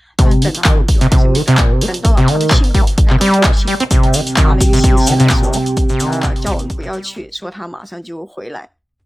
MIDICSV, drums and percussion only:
0, 0, Header, 1, 2, 480
1, 0, Start_track
1, 0, Key_signature, -3, "minor"
1, 0, Tempo, 465116
1, 193, Time_signature, 4, 2, 24, 8
1, 8983, End_track
2, 0, Start_track
2, 0, Title_t, "Drums"
2, 192, Note_on_c, 9, 42, 77
2, 193, Note_on_c, 9, 36, 108
2, 296, Note_off_c, 9, 36, 0
2, 296, Note_off_c, 9, 42, 0
2, 323, Note_on_c, 9, 42, 34
2, 427, Note_off_c, 9, 42, 0
2, 433, Note_on_c, 9, 46, 98
2, 536, Note_off_c, 9, 46, 0
2, 564, Note_on_c, 9, 42, 53
2, 667, Note_off_c, 9, 42, 0
2, 668, Note_on_c, 9, 39, 111
2, 673, Note_on_c, 9, 36, 114
2, 673, Note_on_c, 9, 42, 76
2, 771, Note_off_c, 9, 39, 0
2, 776, Note_off_c, 9, 36, 0
2, 776, Note_off_c, 9, 42, 0
2, 912, Note_on_c, 9, 46, 96
2, 913, Note_on_c, 9, 36, 76
2, 1016, Note_off_c, 9, 36, 0
2, 1016, Note_off_c, 9, 46, 0
2, 1044, Note_on_c, 9, 42, 47
2, 1147, Note_off_c, 9, 42, 0
2, 1153, Note_on_c, 9, 36, 112
2, 1153, Note_on_c, 9, 42, 76
2, 1256, Note_off_c, 9, 36, 0
2, 1256, Note_off_c, 9, 42, 0
2, 1393, Note_on_c, 9, 46, 100
2, 1496, Note_off_c, 9, 46, 0
2, 1524, Note_on_c, 9, 42, 51
2, 1627, Note_off_c, 9, 42, 0
2, 1628, Note_on_c, 9, 39, 113
2, 1633, Note_on_c, 9, 36, 114
2, 1633, Note_on_c, 9, 42, 75
2, 1731, Note_off_c, 9, 39, 0
2, 1736, Note_off_c, 9, 36, 0
2, 1736, Note_off_c, 9, 42, 0
2, 1872, Note_on_c, 9, 46, 101
2, 1975, Note_off_c, 9, 46, 0
2, 2003, Note_on_c, 9, 42, 50
2, 2107, Note_off_c, 9, 42, 0
2, 2112, Note_on_c, 9, 42, 76
2, 2113, Note_on_c, 9, 36, 113
2, 2216, Note_off_c, 9, 36, 0
2, 2216, Note_off_c, 9, 42, 0
2, 2244, Note_on_c, 9, 42, 33
2, 2347, Note_off_c, 9, 42, 0
2, 2353, Note_on_c, 9, 46, 98
2, 2456, Note_off_c, 9, 46, 0
2, 2484, Note_on_c, 9, 42, 50
2, 2587, Note_off_c, 9, 42, 0
2, 2588, Note_on_c, 9, 39, 115
2, 2592, Note_on_c, 9, 42, 74
2, 2593, Note_on_c, 9, 36, 120
2, 2691, Note_off_c, 9, 39, 0
2, 2696, Note_off_c, 9, 36, 0
2, 2696, Note_off_c, 9, 42, 0
2, 2724, Note_on_c, 9, 46, 60
2, 2827, Note_off_c, 9, 46, 0
2, 2833, Note_on_c, 9, 36, 78
2, 2833, Note_on_c, 9, 46, 105
2, 2936, Note_off_c, 9, 36, 0
2, 2936, Note_off_c, 9, 46, 0
2, 2964, Note_on_c, 9, 42, 45
2, 3067, Note_off_c, 9, 42, 0
2, 3073, Note_on_c, 9, 36, 120
2, 3073, Note_on_c, 9, 42, 76
2, 3176, Note_off_c, 9, 36, 0
2, 3176, Note_off_c, 9, 42, 0
2, 3199, Note_on_c, 9, 39, 37
2, 3303, Note_off_c, 9, 39, 0
2, 3313, Note_on_c, 9, 46, 105
2, 3416, Note_off_c, 9, 46, 0
2, 3444, Note_on_c, 9, 42, 52
2, 3547, Note_off_c, 9, 42, 0
2, 3549, Note_on_c, 9, 39, 119
2, 3553, Note_on_c, 9, 36, 115
2, 3553, Note_on_c, 9, 42, 75
2, 3652, Note_off_c, 9, 39, 0
2, 3656, Note_off_c, 9, 36, 0
2, 3656, Note_off_c, 9, 42, 0
2, 3684, Note_on_c, 9, 42, 34
2, 3787, Note_off_c, 9, 42, 0
2, 3793, Note_on_c, 9, 46, 106
2, 3896, Note_off_c, 9, 46, 0
2, 3924, Note_on_c, 9, 42, 47
2, 4027, Note_off_c, 9, 42, 0
2, 4033, Note_on_c, 9, 36, 116
2, 4033, Note_on_c, 9, 42, 74
2, 4035, Note_on_c, 9, 69, 54
2, 4136, Note_off_c, 9, 36, 0
2, 4136, Note_off_c, 9, 42, 0
2, 4139, Note_off_c, 9, 69, 0
2, 4164, Note_on_c, 9, 42, 35
2, 4267, Note_off_c, 9, 42, 0
2, 4267, Note_on_c, 9, 69, 96
2, 4273, Note_on_c, 9, 46, 105
2, 4370, Note_off_c, 9, 69, 0
2, 4376, Note_off_c, 9, 46, 0
2, 4404, Note_on_c, 9, 42, 51
2, 4410, Note_on_c, 9, 69, 36
2, 4507, Note_off_c, 9, 42, 0
2, 4508, Note_on_c, 9, 39, 118
2, 4513, Note_off_c, 9, 69, 0
2, 4513, Note_on_c, 9, 36, 125
2, 4513, Note_on_c, 9, 42, 75
2, 4513, Note_on_c, 9, 69, 52
2, 4611, Note_off_c, 9, 39, 0
2, 4616, Note_off_c, 9, 36, 0
2, 4616, Note_off_c, 9, 42, 0
2, 4617, Note_off_c, 9, 69, 0
2, 4753, Note_on_c, 9, 36, 87
2, 4753, Note_on_c, 9, 46, 105
2, 4760, Note_on_c, 9, 69, 98
2, 4856, Note_off_c, 9, 36, 0
2, 4856, Note_off_c, 9, 46, 0
2, 4863, Note_off_c, 9, 69, 0
2, 4884, Note_on_c, 9, 42, 46
2, 4886, Note_on_c, 9, 69, 41
2, 4987, Note_off_c, 9, 42, 0
2, 4989, Note_off_c, 9, 69, 0
2, 4993, Note_on_c, 9, 36, 121
2, 4993, Note_on_c, 9, 42, 74
2, 4996, Note_on_c, 9, 69, 48
2, 5096, Note_off_c, 9, 36, 0
2, 5096, Note_off_c, 9, 42, 0
2, 5100, Note_off_c, 9, 69, 0
2, 5132, Note_on_c, 9, 69, 41
2, 5230, Note_off_c, 9, 69, 0
2, 5230, Note_on_c, 9, 69, 94
2, 5233, Note_on_c, 9, 46, 108
2, 5333, Note_off_c, 9, 69, 0
2, 5336, Note_off_c, 9, 46, 0
2, 5362, Note_on_c, 9, 69, 38
2, 5364, Note_on_c, 9, 42, 51
2, 5466, Note_off_c, 9, 69, 0
2, 5467, Note_off_c, 9, 42, 0
2, 5469, Note_on_c, 9, 39, 122
2, 5469, Note_on_c, 9, 69, 58
2, 5473, Note_on_c, 9, 36, 120
2, 5473, Note_on_c, 9, 42, 75
2, 5572, Note_off_c, 9, 39, 0
2, 5573, Note_off_c, 9, 69, 0
2, 5576, Note_off_c, 9, 36, 0
2, 5576, Note_off_c, 9, 42, 0
2, 5608, Note_on_c, 9, 69, 40
2, 5709, Note_off_c, 9, 69, 0
2, 5709, Note_on_c, 9, 69, 98
2, 5713, Note_on_c, 9, 46, 108
2, 5812, Note_off_c, 9, 69, 0
2, 5816, Note_off_c, 9, 46, 0
2, 5844, Note_on_c, 9, 42, 48
2, 5849, Note_on_c, 9, 69, 40
2, 5947, Note_off_c, 9, 42, 0
2, 5953, Note_off_c, 9, 69, 0
2, 5953, Note_on_c, 9, 36, 115
2, 5953, Note_on_c, 9, 42, 74
2, 5953, Note_on_c, 9, 69, 52
2, 6056, Note_off_c, 9, 36, 0
2, 6056, Note_off_c, 9, 42, 0
2, 6056, Note_off_c, 9, 69, 0
2, 6078, Note_on_c, 9, 69, 34
2, 6083, Note_on_c, 9, 42, 34
2, 6181, Note_off_c, 9, 69, 0
2, 6187, Note_off_c, 9, 42, 0
2, 6191, Note_on_c, 9, 69, 89
2, 6193, Note_on_c, 9, 46, 107
2, 6295, Note_off_c, 9, 69, 0
2, 6296, Note_off_c, 9, 46, 0
2, 6317, Note_on_c, 9, 69, 36
2, 6324, Note_on_c, 9, 42, 49
2, 6421, Note_off_c, 9, 69, 0
2, 6427, Note_off_c, 9, 42, 0
2, 6428, Note_on_c, 9, 39, 110
2, 6433, Note_on_c, 9, 36, 123
2, 6433, Note_on_c, 9, 42, 69
2, 6440, Note_on_c, 9, 69, 53
2, 6532, Note_off_c, 9, 39, 0
2, 6536, Note_off_c, 9, 36, 0
2, 6536, Note_off_c, 9, 42, 0
2, 6543, Note_off_c, 9, 69, 0
2, 6564, Note_on_c, 9, 46, 59
2, 6667, Note_off_c, 9, 46, 0
2, 6671, Note_on_c, 9, 69, 93
2, 6673, Note_on_c, 9, 36, 85
2, 6673, Note_on_c, 9, 46, 107
2, 6774, Note_off_c, 9, 69, 0
2, 6776, Note_off_c, 9, 36, 0
2, 6776, Note_off_c, 9, 46, 0
2, 6800, Note_on_c, 9, 69, 42
2, 6804, Note_on_c, 9, 42, 47
2, 6903, Note_off_c, 9, 69, 0
2, 6907, Note_off_c, 9, 42, 0
2, 6913, Note_on_c, 9, 36, 126
2, 6913, Note_on_c, 9, 42, 72
2, 6921, Note_on_c, 9, 69, 55
2, 7016, Note_off_c, 9, 36, 0
2, 7016, Note_off_c, 9, 42, 0
2, 7024, Note_off_c, 9, 69, 0
2, 7039, Note_on_c, 9, 39, 34
2, 7049, Note_on_c, 9, 69, 35
2, 7142, Note_off_c, 9, 39, 0
2, 7152, Note_off_c, 9, 69, 0
2, 7153, Note_on_c, 9, 46, 106
2, 7157, Note_on_c, 9, 69, 94
2, 7256, Note_off_c, 9, 46, 0
2, 7260, Note_off_c, 9, 69, 0
2, 7277, Note_on_c, 9, 69, 43
2, 7284, Note_on_c, 9, 42, 50
2, 7380, Note_off_c, 9, 69, 0
2, 7387, Note_off_c, 9, 42, 0
2, 7388, Note_on_c, 9, 39, 117
2, 7393, Note_on_c, 9, 36, 117
2, 7393, Note_on_c, 9, 42, 74
2, 7397, Note_on_c, 9, 69, 55
2, 7491, Note_off_c, 9, 39, 0
2, 7496, Note_off_c, 9, 36, 0
2, 7496, Note_off_c, 9, 42, 0
2, 7501, Note_off_c, 9, 69, 0
2, 7524, Note_on_c, 9, 42, 34
2, 7524, Note_on_c, 9, 69, 37
2, 7627, Note_off_c, 9, 42, 0
2, 7628, Note_off_c, 9, 69, 0
2, 7632, Note_on_c, 9, 46, 110
2, 7638, Note_on_c, 9, 69, 94
2, 7736, Note_off_c, 9, 46, 0
2, 7741, Note_off_c, 9, 69, 0
2, 7764, Note_on_c, 9, 42, 46
2, 7774, Note_on_c, 9, 69, 43
2, 7867, Note_off_c, 9, 42, 0
2, 7877, Note_off_c, 9, 69, 0
2, 8983, End_track
0, 0, End_of_file